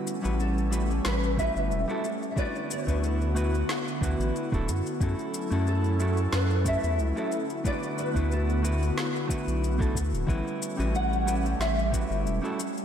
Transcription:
Already playing: hollow-body jazz guitar G3 C#4 E4 F#4 B4, analog synth pad G3 A3 C#4
0.07 shaker
0.22 analog synth bass A1, hollow-body jazz guitar G3 C#4 E4 F#4 B4, shaker
0.40 nylon-string guitar A4, shaker
0.58 shaker
0.70 hollow-body jazz guitar G3 C#4 E4 F#4 B4, shaker
0.90 shaker
1.05 analog synth bass A1, nylon-string guitar B4, snare, shaker
1.24 shaker
1.37 hollow-body jazz guitar G3 C#4 E4 F#4 B4, nylon-string guitar E5, kick, shaker
1.56 analog synth bass G1, shaker
1.71 analog synth bass E1, shaker
1.88 hollow-body jazz guitar G3 C#4 E4 F#4 A4, shaker
2.04 shaker
2.22 shaker
2.31 nylon-string guitar E5
2.36 analog synth pad D3 B3 E4 F#4, hollow-body jazz guitar A3 D4 E4 F#4 B4, nylon-string guitar D5, kick, shaker
2.55 shaker
2.71 nylon-string guitar B4, shaker
2.87 analog synth bass D2, hollow-body jazz guitar A3 D4 E4 F#4 B4, kick, shaker
3.04 nylon-string guitar A4, shaker
3.21 shaker
3.35 hollow-body jazz guitar A3 D4 E4 F#4 B4, shaker
3.54 shaker
3.69 snare, shaker
3.88 shaker
4.01 analog synth bass D2, hollow-body jazz guitar A3 D4 E4 F#4 B4, kick, shaker
4.19 analog synth bass A1, shaker
4.36 shaker
4.52 analog synth bass D1, hollow-body jazz guitar A3 D4 E4 F#4 A4, kick, shaker
4.68 analog synth bass F#2, shaker
4.86 shaker
5.00 analog synth bass F#2, analog synth pad F#3 C#4 A4, hollow-body jazz guitar A3 C#4 E4 F#4 A4, kick, shaker
5.19 shaker
5.34 shaker
5.50 analog synth bass F#2, hollow-body jazz guitar A3 C#4 E4 F#4 A4, shaker
5.67 nylon-string guitar A4, shaker
5.84 shaker
5.99 hollow-body jazz guitar A3 C#4 E4 F#4 A4, shaker
6.17 shaker
6.33 analog synth bass F#2, nylon-string guitar B4, snare, shaker
6.50 shaker
6.64 hollow-body jazz guitar A3 C#4 E4 F#4 A4, nylon-string guitar E5, kick, shaker
6.84 analog synth bass E2, shaker
6.99 analog synth bass C#2, shaker
7.15 hollow-body jazz guitar A3 C#4 E4 F#4 A4, shaker
7.31 analog synth pad D3 B3 F#4, shaker
7.50 shaker
7.64 hollow-body jazz guitar A3 D4 E4 F#4 B4, nylon-string guitar D5, kick, shaker
7.83 shaker
7.98 nylon-string guitar B4, shaker
8.14 analog synth bass D2, hollow-body jazz guitar A3 D4 E4 F#4 B4, kick, shaker
8.32 nylon-string guitar A4, shaker
8.50 shaker
8.62 hollow-body jazz guitar A3 D4 E4 F#4 B4, shaker
8.83 shaker
8.98 snare, shaker
9.16 shaker
9.27 hollow-body jazz guitar A3 D4 E4 F#4 B4, kick, shaker
9.48 analog synth bass B1, shaker
9.64 shaker
9.78 hollow-body jazz guitar A3 D4 E4 F#4 A4, kick, shaker
9.95 analog synth bass D2, kick, shaker
10.13 analog synth bass D1, shaker
10.27 analog synth bass A1, hollow-body jazz guitar G3 C#4 E4 F#4 B4, analog synth pad G3 A3 C#4, kick, shaker
10.47 shaker
10.62 shaker
10.77 analog synth bass A1, hollow-body jazz guitar G3 C#4 E4 F#4 B4, shaker
10.95 nylon-string guitar F#5, shaker
11.13 shaker
11.25 hollow-body jazz guitar G3 C#4 E4 F#4 B4, shaker
11.46 shaker
11.59 analog synth bass A1, nylon-string guitar E5, snare, shaker
11.79 shaker
11.91 hollow-body jazz guitar G3 C#4 E4 F#4 B4, kick, shaker
12.10 analog synth bass G1, shaker
12.26 analog synth bass E1, shaker
12.42 hollow-body jazz guitar G3 C#4 E4 F#4 A4, shaker
12.60 shaker
12.78 shaker

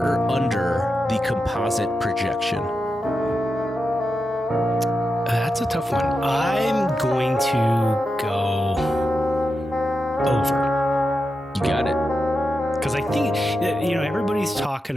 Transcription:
0.00 grand piano A#1, bassoon A#3
0.53 bassoon C4
0.79 bassoon C#4
1.05 bassoon C4
1.55 bassoon A#3, grand piano F4 C#5
2.55 bassoon G#3
3.02 grand piano C2 D#4 A4 D#5, bassoon A3
3.77 bassoon A#3
4.00 bassoon A3
4.48 grand piano A#1 A#4 C#5 F5, bassoon A#3
5.92 grand piano C#2, bassoon C#4
6.17 bassoon A#3
6.41 bassoon C4
6.64 bassoon C#4
6.89 bassoon D#4
7.12 bassoon C4
7.35 bassoon C#4, grand piano G#4 C#5 F5
7.82 bassoon C4
8.05 bassoon G#3
8.29 bassoon A#3
8.76 grand piano D#2 F#4 F#5, bassoon C4
9.71 bassoon C4
10.17 grand piano C#2 G#4 C#5 F5, bassoon C#4
11.60 grand piano D#2 F#4 C#5 D#5, bassoon A#3
11.85 bassoon C#4
12.09 bassoon C4
12.35 bassoon C#4
12.59 bassoon C4
12.83 bassoon G#3
13.07 grand piano G#2 G#4 C5 D#5, bassoon A#3
13.81 bassoon F#3
14.06 bassoon G#3
14.55 grand piano C#2 G#4 C5 F5, bassoon C4

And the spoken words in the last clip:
or under the composite projection? That's a tough one. I'm going to go over. You got it. Because I think, you know, everybody's talking